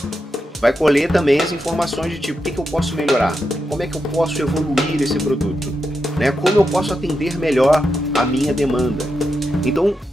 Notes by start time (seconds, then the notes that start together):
Already playing: D4
0.04 high conga
0.12 closed hi-hat, high bongo
0.34 closed hi-hat, high bongo
0.55 closed hi-hat
0.67 high bongo
0.76 closed hi-hat
0.88 closed hi-hat, high bongo
0.97 closed hi-hat
1.10 low conga
1.18 closed hi-hat, high bongo
1.39 snare, closed hi-hat, high bongo
1.61 closed hi-hat
1.65 closed hi-hat
1.68 closed hi-hat
1.73 high bongo, high conga
1.82 closed hi-hat
1.93 high bongo
2.02 closed hi-hat, low conga
2.24 closed hi-hat, high bongo
2.45 closed hi-hat, high bongo
2.57 closed hi-hat
2.66 closed hi-hat
2.78 high bongo, low conga
2.87 closed hi-hat
2.99 high bongo
3.08 snare, closed hi-hat
3.20 low conga
3.29 closed hi-hat, high bongo
3.34 closed hi-hat
3.37 closed hi-hat
3.42 high conga
3.51 closed hi-hat, high bongo
3.72 closed hi-hat
3.84 high bongo
3.93 closed hi-hat
4.05 high bongo
4.14 closed hi-hat
4.26 closed hi-hat
4.35 closed hi-hat, high bongo
4.47 low conga
4.56 closed hi-hat, high bongo
4.78 snare, closed hi-hat
4.89 high bongo
4.99 closed hi-hat
5.03 closed hi-hat
5.06 closed hi-hat
5.11 high bongo, high conga
5.20 closed hi-hat, high conga
5.41 closed hi-hat, high bongo, low conga
5.62 closed hi-hat
5.83 closed hi-hat, high bongo
5.95 closed hi-hat
6.04 closed hi-hat, high bongo
6.17 low conga
6.25 closed hi-hat
6.37 high bongo
6.46 snare, closed hi-hat
6.58 high bongo, low conga
6.67 closed hi-hat
6.71 closed hi-hat
6.75 closed hi-hat
6.79 high conga
6.88 closed hi-hat, high bongo
7.09 closed hi-hat, high bongo
7.31 closed hi-hat
7.43 high bongo
7.52 closed hi-hat
7.64 closed hi-hat, high bongo
7.73 closed hi-hat
7.84 low conga
7.94 closed hi-hat, high bongo
8.15 snare, closed hi-hat, high bongo
8.37 closed hi-hat
8.41 closed hi-hat
8.44 closed hi-hat
8.48 high bongo, high conga
8.58 closed hi-hat
8.70 high bongo
8.79 closed hi-hat, low conga
9.00 closed hi-hat, high bongo
9.21 closed hi-hat, high bongo
9.33 closed hi-hat
9.42 closed hi-hat
9.54 high bongo, low conga
9.63 closed hi-hat